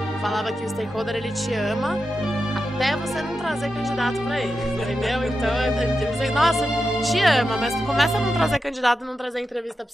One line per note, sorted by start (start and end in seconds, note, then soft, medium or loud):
0.00 0.86 G1 soft
0.00 0.85 G2 soft
0.00 0.43 D#4 soft
0.00 0.88 G4 medium
0.00 0.88 A#4 soft
0.00 0.89 A#5 soft
0.43 0.88 D4 soft
0.87 3.55 G#1 soft
0.87 3.55 G#2 soft
0.87 3.55 C4 soft
0.87 2.20 C5 soft
0.87 2.19 G#5 soft
1.32 1.74 A#4 soft
1.76 1.99 C5 soft
2.00 2.22 D#5 medium
2.21 3.55 F4 soft
2.21 2.67 D5 medium
2.21 3.52 G#5 medium
2.65 3.10 C5 medium
3.09 3.32 A#4 medium
3.33 3.55 G#4 medium
3.54 4.82 A#1 soft
3.54 4.83 A#2 soft
3.54 6.07 A#3 soft
3.54 4.42 G4 medium
3.54 4.85 G4 soft
3.54 6.08 G5 soft
4.42 4.85 C#5 medium
4.85 6.12 C2 soft
4.85 6.12 C3 soft
4.85 6.09 G#4 soft
4.85 5.28 C5 medium
5.27 6.10 D#5 medium
6.11 8.57 A1 medium
6.11 8.57 A2 soft
6.11 6.54 C4 medium
6.11 7.40 A4 soft
6.11 7.39 F5 medium
6.11 7.39 C6 soft
6.55 6.98 D4 soft
7.00 7.42 D4 soft
7.41 8.57 C4 soft
7.41 8.57 G4 soft
7.41 7.85 G5 medium
7.41 8.57 C6 medium
7.87 8.57 F5 medium